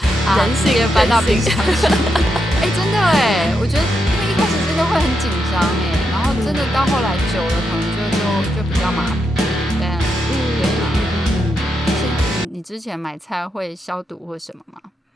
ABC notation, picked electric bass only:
X:1
M:4/4
L:1/8
Q:1/4=96
K:Aphr
V:1 name="Picked electric bass" clef=bass
D,,,3 E,,, D,,, D,,,2 A,,,- | A,,,2 G,,, D,,, G,,, A,,, E,,,2 | D,,,3 E,,, D,,, D,,,2 A,,,- | A,,,2 G,,, D,,, B,,, D,,, D,,, D,,, |
D,,,3 E,,, D,,, D,,,2 A,,, |]